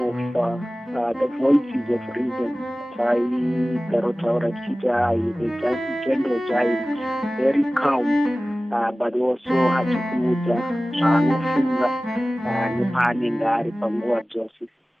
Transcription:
0.09 B2
0.36 F3
0.61 A3
0.87 B3
1.14 C4
1.29 D4
1.43 C4
1.59 B3
1.72 A2 A3
2.29 C4
2.45 D4
2.57 C4
2.98 A3
3.12 C4
3.31 C4
3.37 E3 B3
3.75 A3
3.88 G3
4.15 E3
4.21 F#3
4.27 E3
4.52 A3
4.67 G3
4.95 F#2
5.21 F#3
5.36 D#3
5.47 D#4
5.62 F#4
5.73 E4
6.11 D4
6.22 F#4
6.49 A3 E4
6.86 D4
6.98 C4
7.23 A3
7.62 D4
7.75 C4
8.00 D4
8.25 B3
8.38 G#3
9.46 F3 C4
9.86 B3
9.95 A3
10.21 F3
10.58 C4
10.70 A#3
10.93 E3 D4
11.30 C4
11.42 C4
11.56 D4
11.67 C4
12.06 A3
12.16 B3
12.41 B2 A3
12.81 G3
12.91 F3
13.17 D3
13.58 E3
13.71 G#3
13.99 A3

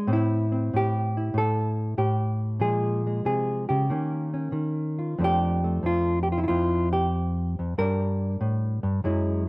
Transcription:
0.07 A2 C4
0.13 E4
0.52 C4
0.73 A2 G4
1.17 E4
1.34 A2 A4
1.98 A2 G4
2.60 A#2 F3 G#3 G#4
3.07 G#3
3.25 C3 G#4
3.69 C#3 G4
3.90 D#3 A#3 C#4
4.34 C#4
4.52 D#3
4.99 F4
5.18 F2 F3 A3 D4
5.24 G4
5.64 A3
5.83 F2 F4
6.23 G4
6.32 F4
6.38 E4
6.44 F4
6.48 F2 F4
6.93 G4
7.59 F2
7.78 G2 G3 D4 A#4
8.41 A2
8.83 G2
9.04 F#2 F#3 G#3 E4

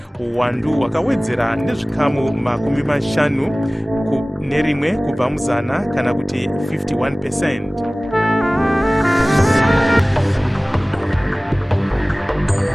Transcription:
0.38 A1
0.65 A3 C#4
1.05 A3 C#4
1.52 A3 C#4
1.94 A3 C#4
2.12 A3 C#4
2.56 A3 C#4
3.01 A3 C#4
3.46 A3 C#4
3.86 A3 C#4
4.04 A3
4.10 C#4
4.25 G1
4.49 A#3 D4
4.92 A#3 D4
5.38 A#3 D4
5.80 A#3 D4
6.00 A#3 D4
6.44 A#3 D4
6.85 A#3 D4
7.31 A#3 D4
7.73 A#3 D4
7.94 A#3 D4
8.10 A1 A3 C#4 A4
8.41 F4
8.55 E2 G4
8.83 A4
9.00 A1 F4
9.27 G4
9.43 E2 A4
9.67 A#4
9.87 A#4

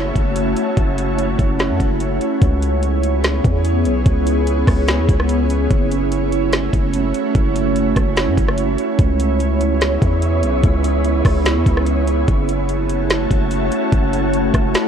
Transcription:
Already playing: F#1 A3 C#4 E4 F#4 C#5 E5 A5
0.16 F#1, kick, closed hi-hat
0.36 closed hi-hat
0.57 closed hi-hat
0.77 F#1, kick, closed hi-hat
0.98 closed hi-hat
1.18 closed hi-hat
1.39 F#1, kick, closed hi-hat
1.59 snare, closed hi-hat
1.70 F#2
1.80 F#1, kick, closed hi-hat
2.00 closed hi-hat
2.21 closed hi-hat
2.42 C#2 B3 C#4 E4 G#4 C#5, kick, closed hi-hat
2.62 closed hi-hat
2.83 closed hi-hat
3.03 closed hi-hat
3.24 snare, closed hi-hat
3.44 E2, kick, closed hi-hat
3.65 closed hi-hat
3.85 B1, closed hi-hat
4.06 C#2, kick, closed hi-hat
4.27 closed hi-hat
4.47 closed hi-hat
4.68 C#2, kick, cross-stick, open hi-hat
4.88 snare, closed hi-hat
4.99 E2
5.09 C#2, kick, closed hi-hat
5.20 cross-stick
5.29 closed hi-hat
5.50 closed hi-hat
5.70 F#1 A3 F#4 C#5, kick, closed hi-hat
5.91 closed hi-hat
6.11 closed hi-hat
6.32 closed hi-hat
6.52 snare, closed hi-hat
6.73 F#1, kick, closed hi-hat
6.93 closed hi-hat
7.14 closed hi-hat
7.35 F#1, kick, closed hi-hat
7.56 closed hi-hat
7.76 closed hi-hat
7.96 F#1, kick, cross-stick, closed hi-hat
8.17 snare, closed hi-hat
8.27 F#2
8.37 F#1, kick, closed hi-hat
8.48 cross-stick
8.58 closed hi-hat
8.78 closed hi-hat
8.99 C#2 B3 E4 G#4 C#5 B5, kick, closed hi-hat
9.20 closed hi-hat
9.40 closed hi-hat
9.61 closed hi-hat
9.81 snare, closed hi-hat
10.02 E2, kick, closed hi-hat
10.22 closed hi-hat
10.43 B1, closed hi-hat
10.63 C#2, kick, closed hi-hat
10.84 closed hi-hat
11.05 closed hi-hat
11.25 C#2, kick, cross-stick, open hi-hat
11.46 snare, closed hi-hat
11.56 E2
11.66 C#2, kick, closed hi-hat
11.77 cross-stick
11.86 closed hi-hat
12.07 closed hi-hat
12.28 F#1 A3 C#4 E4 F#4 C#5 E5 A5, kick, closed hi-hat
12.49 closed hi-hat
12.69 closed hi-hat
12.90 closed hi-hat
13.10 snare, closed hi-hat
13.31 F#1, kick, closed hi-hat
13.51 closed hi-hat
13.72 closed hi-hat
13.92 F#1, kick, closed hi-hat
14.13 closed hi-hat
14.33 closed hi-hat
14.54 F#1, kick, cross-stick, closed hi-hat
14.74 snare, closed hi-hat

